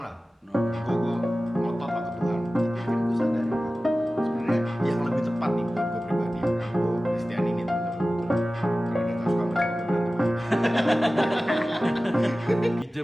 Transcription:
0.54 2.51 A#2 soft
0.54 1.08 C#5 soft
0.89 1.42 F3 soft
0.89 1.42 G#4 soft
1.23 1.76 C#5 soft
1.55 2.08 F3 soft
1.55 2.08 G#4 soft
1.88 2.41 F5 medium
2.21 2.54 F3 soft
2.21 2.54 G#4 soft
2.55 4.44 A#2 soft
2.55 3.07 C5 soft
2.87 3.38 A#3 soft
2.87 3.39 G4 soft
3.20 3.71 D#4 soft
3.20 3.71 C5 soft
3.51 4.03 A#3 soft
3.51 4.03 G4 soft
3.84 4.35 D#4 soft
3.84 4.35 D#5 medium
4.18 4.49 A#3 soft
4.18 4.48 G4 soft
4.48 6.38 A#2 soft
4.48 4.99 C5 soft
4.80 5.31 F3 soft
4.80 5.31 G#4 soft
5.12 5.64 C5 soft
5.45 5.97 F3 soft
5.45 5.97 G#4 soft
5.77 6.28 F5 medium
6.10 6.42 F3 soft
6.10 6.42 G#4 soft
6.43 8.28 A#2 soft
6.43 6.94 C5 soft
6.74 7.25 F3 soft
6.74 7.25 G#4 soft
7.05 7.55 C5 soft
7.38 7.87 F3 soft
7.38 7.87 G#4 soft
7.68 8.19 F5 medium
8.00 8.31 F3 soft
8.00 8.32 G#4 soft
8.30 10.16 A#2 medium
8.30 8.81 C#5 medium
8.62 9.13 F3 soft
8.62 9.13 G#4 medium
8.95 9.45 C#5 soft
9.26 9.76 F3 soft
9.26 9.76 G#4 soft
9.56 10.07 F5 medium
9.56 10.16 F6 soft
9.56 10.17 G#6 soft
9.62 10.18 C#7 soft
9.89 10.20 F3 soft
9.89 10.20 G#4 soft
10.19 12.10 A#2 medium
10.19 10.71 C5 soft
10.52 11.04 A#3 soft
10.52 11.04 G4 soft
10.85 11.37 D#4 soft
10.85 11.37 C5 soft
11.18 11.69 A#3 soft
11.18 11.70 G4 soft
11.49 12.02 D#4 soft
11.49 12.01 D#5 medium
11.81 12.14 A#3 soft
11.81 12.14 G4 soft
12.14 12.82 A#2 medium
12.14 12.67 C5 medium
12.47 12.82 F3 soft
12.47 12.82 G#4 soft

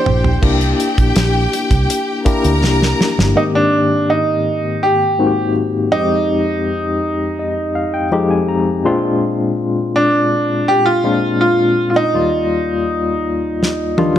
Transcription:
0.00 0.42 A#3 medium
0.00 0.43 D4 medium
0.00 0.43 E4 medium
0.00 0.39 G4 medium
0.00 0.43 G4 medium
0.00 0.40 C5 medium
0.00 0.39 G5 medium
0.06 0.36 A#1 medium
0.06 mid tom medium
0.24 floor tom medium
0.42 0.72 C2 loud
0.42 1.37 A#3 medium
0.42 1.37 D4 medium
0.42 1.37 E4 medium
0.42 2.22 G4 medium
0.42 1.38 G4 medium
0.42 2.22 G5 medium
0.42 kick medium
0.42 crash medium
0.61 closed hi-hat soft
0.80 closed hi-hat medium
0.98 1.13 A#1 medium
0.98 kick medium
0.98 closed hi-hat soft
1.16 1.46 A#1 medium
1.16 snare loud
1.16 closed hi-hat medium
1.53 closed hi-hat medium
1.71 1.86 C2 medium
1.71 kick medium
1.71 closed hi-hat medium
1.90 closed hi-hat loud
2.25 2.96 A#3 medium
2.25 2.97 D4 medium
2.25 2.97 E4 medium
2.25 2.97 G4 loud
2.25 3.34 A#4 medium
2.25 3.34 A#5 medium
2.25 muted fingered electric bass stroke soft
2.25 kick medium
2.25 closed hi-hat medium
2.44 2.63 D2 loud
2.44 closed hi-hat soft
2.63 2.92 C2 medium
2.63 snare medium
2.82 snare medium
3.01 snare medium
3.18 3.33 G1 medium
3.18 snare medium
3.35 4.30 G#2 medium
3.35 4.31 D#3 medium
3.35 4.30 A#3 medium
3.35 3.42 B3 medium
3.35 3.42 D#4 medium
3.35 4.31 G4 medium
3.42 4.34 C4 medium
3.55 4.11 D4 medium
4.10 4.85 D#4 medium
4.83 5.52 G4 medium
5.18 5.90 G#2 medium
5.18 5.90 A#3 medium
5.18 5.90 C4 medium
5.18 5.90 D#4 medium
5.18 5.26 F#4 medium
5.26 5.91 G4 medium
5.91 7.09 F2 medium
5.91 7.09 G#3 medium
5.91 7.09 C4 medium
5.91 8.08 D#4 loud
5.91 7.10 D#4 medium
5.91 7.10 G4 medium
7.39 7.73 D#5 medium
7.75 7.92 F5 medium
7.94 8.28 G5 medium
8.11 8.83 F2 medium
8.11 8.83 G#3 medium
8.11 8.83 C4 medium
8.11 8.83 D#4 medium
8.11 8.83 G4 loud
8.30 8.47 G#5 medium
8.48 8.83 A#5 medium
8.84 10.02 A#2 medium
8.84 10.02 G#3 medium
8.84 10.03 C4 medium
8.84 10.03 D4 medium
8.84 10.03 F4 loud
8.84 9.19 C6 medium
9.96 10.71 D4 medium
10.68 10.87 G4 loud
10.86 11.39 F4 loud
11.04 11.75 A#2 medium
11.04 11.75 G#3 medium
11.04 11.76 C4 medium
11.04 11.76 D4 medium
11.04 11.76 F4 medium
11.41 11.89 F4 medium
11.90 11.97 F4 medium
11.96 14.12 D#4 loud
12.14 13.09 D#2 medium
12.14 13.09 G3 medium
12.14 13.09 A#3 medium
12.14 13.09 F4 medium
12.14 13.09 D5 medium
13.63 snare medium
13.97 14.18 D#2 medium
13.97 14.18 G3 medium
13.97 14.18 A#3 medium
13.97 14.18 D4 medium
13.97 14.18 F4 medium
13.97 high tom medium

